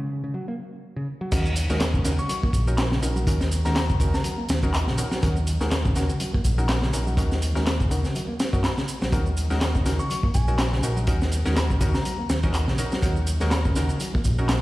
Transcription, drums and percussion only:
1.32 kick, closed hi-hat, crash, shaker
1.46 shaker
1.56 closed hi-hat, shaker
1.70 snare, shaker
1.80 snare, clap, closed hi-hat, shaker
1.94 kick, shaker
2.04 snare, closed hi-hat, shaker
2.19 shaker
2.29 closed hi-hat, shaker
2.43 kick
2.53 kick, closed hi-hat, shaker
2.67 shaker
2.78 snare, clap, closed hi-hat, shaker
2.92 snare
3.03 closed hi-hat, shaker
3.16 shaker
3.27 kick, closed hi-hat, shaker
3.41 snare, shaker
3.52 closed hi-hat, shaker
3.65 snare, shaker
3.76 snare, clap, closed hi-hat, shaker
3.90 kick, shaker
4.00 kick, closed hi-hat, shaker
4.14 snare, shaker
4.24 closed hi-hat, shaker
4.49 snare, closed hi-hat, shaker
4.63 kick, shaker
4.74 clap, closed hi-hat, shaker
4.87 snare
4.98 closed hi-hat, shaker
5.11 snare, shaker
5.22 kick, closed hi-hat, shaker
5.36 shaker
5.47 closed hi-hat, shaker
5.61 snare, shaker
5.71 snare, clap, closed hi-hat, shaker
5.85 kick, shaker
5.95 snare, closed hi-hat, shaker
6.09 shaker
6.20 closed hi-hat, shaker
6.34 kick
6.44 kick, closed hi-hat, shaker
6.58 shaker
6.69 snare, clap, closed hi-hat, shaker
6.82 snare
6.93 closed hi-hat, shaker
7.07 shaker
7.17 kick, closed hi-hat, shaker
7.31 snare, shaker
7.42 closed hi-hat, shaker
7.55 snare, shaker
7.66 snare, clap, closed hi-hat, shaker
7.80 kick, shaker
7.91 closed hi-hat, shaker
8.05 snare, shaker
8.15 closed hi-hat, shaker
8.40 snare, closed hi-hat, shaker
8.53 kick, shaker
8.64 snare, clap, closed hi-hat, shaker
8.77 snare, shaker
8.88 closed hi-hat, shaker
9.02 snare, shaker
9.12 kick, closed hi-hat, shaker
9.26 shaker
9.37 closed hi-hat, shaker
9.51 snare, shaker
9.61 snare, clap, closed hi-hat, shaker
9.75 kick, shaker
9.86 snare, closed hi-hat, shaker
9.99 shaker
10.10 closed hi-hat, shaker
10.23 kick
10.34 kick, closed hi-hat, shaker
10.48 shaker
10.58 snare, clap, closed hi-hat, shaker
10.72 snare
10.83 closed hi-hat, shaker
10.97 shaker
11.07 kick, closed hi-hat, shaker
11.21 snare, shaker
11.32 closed hi-hat, shaker
11.46 snare, shaker
11.56 snare, clap, closed hi-hat, shaker
11.70 kick, shaker
11.81 kick, closed hi-hat, shaker
11.94 snare, shaker
12.05 closed hi-hat, shaker
12.29 snare, closed hi-hat, shaker
12.43 kick, shaker
12.54 clap, closed hi-hat, shaker
12.68 snare
12.78 closed hi-hat, shaker
12.92 snare, shaker
13.03 kick, closed hi-hat, shaker
13.16 shaker
13.27 closed hi-hat, shaker
13.40 snare, shaker
13.51 snare, clap, closed hi-hat, shaker
13.65 kick, shaker
13.76 snare, closed hi-hat, shaker
13.89 shaker
14.00 closed hi-hat, shaker
14.15 kick
14.24 kick, closed hi-hat, shaker
14.38 shaker
14.49 snare, clap, closed hi-hat, shaker

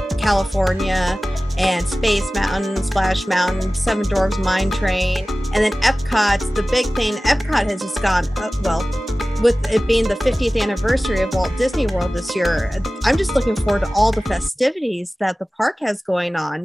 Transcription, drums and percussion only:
0.10 kick, shaker
0.22 finger snap, kick, cross-stick, high agogo, low woodblock, shaker
0.38 shaker
0.52 shaker
0.67 finger snap, cross-stick, mid tom, shaker
0.79 high agogo, shaker
0.95 shaker
1.06 shaker
1.23 finger snap, cross-stick, high agogo, shaker
1.35 low woodblock, shaker
1.50 shaker
1.63 finger snap, cross-stick, high agogo, shaker
1.79 shaker
1.91 shaker
2.07 high agogo, shaker
2.19 shaker
2.35 shaker
2.47 finger snap, cross-stick, high agogo, shaker
2.63 shaker
2.76 shaker
2.91 finger snap, cross-stick, shaker
3.04 high agogo, shaker
3.20 shaker
3.31 shaker
3.48 finger snap, cross-stick, high agogo, shaker
3.59 low woodblock, shaker
3.74 shaker
3.87 high agogo, shaker
4.04 shaker
4.16 shaker
4.31 high agogo, shaker
4.44 shaker
4.59 shaker
4.71 finger snap, cross-stick, high agogo, shaker
4.87 shaker
5.00 shaker
5.16 finger snap, cross-stick, shaker
5.28 high agogo, shaker
5.44 shaker
5.55 shaker
5.72 finger snap, cross-stick, high agogo, shaker
5.83 low woodblock, shaker
5.99 shaker
6.12 finger snap, cross-stick, high agogo, shaker
6.28 shaker
6.40 shaker
6.55 high agogo, shaker
6.68 shaker
6.83 shaker
6.95 finger snap, cross-stick, high agogo, shaker
7.12 shaker
7.25 shaker
7.40 finger snap, cross-stick, shaker
7.53 finger snap, cross-stick, high agogo, shaker
7.69 shaker
7.80 shaker
7.96 finger snap, cross-stick, high agogo, shaker
8.08 low woodblock, shaker
8.23 shaker
8.36 high agogo, shaker
8.52 shaker
8.64 shaker
8.80 high agogo, shaker
8.92 shaker
9.08 shaker
9.20 finger snap, cross-stick, high agogo, shaker
9.36 shaker
9.49 shaker
9.64 finger snap, cross-stick, shaker
9.77 kick, high agogo, shaker
9.93 shaker
10.04 shaker
10.21 finger snap, cross-stick, high agogo, shaker
10.32 kick, low woodblock, shaker
10.47 shaker
10.60 finger snap, cross-stick, high agogo, shaker
10.77 shaker
10.88 kick, shaker
11.04 high agogo, shaker
11.16 shaker
11.32 kick, shaker
11.44 finger snap, kick, cross-stick, high agogo, shaker
11.60 shaker
11.73 shaker
11.89 finger snap, cross-stick, shaker
12.01 kick, high agogo, shaker
12.17 shaker
12.28 shaker
12.45 finger snap, cross-stick, high agogo, shaker
12.56 kick, low woodblock, shaker
12.72 shaker
12.85 high agogo, shaker
13.01 shaker
13.13 kick, shaker
13.29 high agogo, shaker
13.41 shaker
13.56 kick, shaker
13.68 finger snap, kick, cross-stick, high agogo, shaker
13.85 shaker
13.98 shaker
14.13 finger snap, cross-stick, shaker
14.26 kick, high agogo, shaker
14.42 shaker

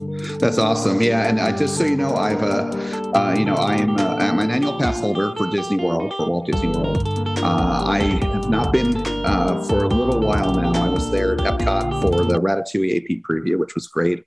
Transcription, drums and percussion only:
0.19 closed hi-hat
0.24 closed hi-hat
0.29 closed hi-hat
0.35 closed hi-hat
0.40 closed hi-hat
0.61 closed hi-hat
0.82 closed hi-hat
1.03 closed hi-hat
1.24 closed hi-hat
1.46 closed hi-hat
1.67 closed hi-hat
1.88 closed hi-hat
2.09 closed hi-hat
2.16 closed hi-hat
2.23 closed hi-hat
2.30 closed hi-hat
2.51 closed hi-hat
2.72 closed hi-hat
2.93 closed hi-hat
3.04 closed hi-hat
3.15 closed hi-hat
3.36 closed hi-hat
3.57 closed hi-hat
3.62 closed hi-hat
3.67 closed hi-hat
3.73 closed hi-hat
3.78 closed hi-hat
3.99 snare, clap, closed hi-hat
4.20 closed hi-hat
4.41 closed hi-hat
4.62 closed hi-hat
4.84 kick, snare
6.53 kick, closed hi-hat
6.74 closed hi-hat
6.95 kick, closed hi-hat
7.00 closed hi-hat
7.05 closed hi-hat
7.11 closed hi-hat
7.16 closed hi-hat
7.37 snare, clap, closed hi-hat
7.58 kick, closed hi-hat
7.79 closed hi-hat
8.00 kick, closed hi-hat
8.11 kick
8.22 kick, closed hi-hat
8.43 closed hi-hat
8.64 kick, closed hi-hat
8.85 closed hi-hat
8.92 closed hi-hat
8.99 closed hi-hat
9.06 snare, clap, closed hi-hat
9.27 kick, closed hi-hat
9.48 closed hi-hat
9.69 kick, closed hi-hat
9.80 closed hi-hat
9.91 kick, closed hi-hat
10.12 closed hi-hat
10.33 kick, closed hi-hat
10.38 closed hi-hat
10.44 closed hi-hat
10.49 closed hi-hat
10.54 closed hi-hat
10.75 snare, clap, closed hi-hat
10.96 kick, closed hi-hat
11.17 closed hi-hat
11.38 kick, closed hi-hat
11.49 kick
11.60 kick, closed hi-hat
11.81 closed hi-hat
12.02 kick, closed hi-hat
12.07 closed hi-hat
12.13 closed hi-hat
12.18 closed hi-hat
12.23 closed hi-hat
12.30 closed hi-hat

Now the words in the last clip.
That's awesome. Yeah, and I just so you know, I've uh, uh you know, I am uh, I'm an annual pass holder for Disney World for Walt Disney World. Uh, I have not been uh, for a little while now. I was there at Epcot for the Ratatouille AP preview, which was great.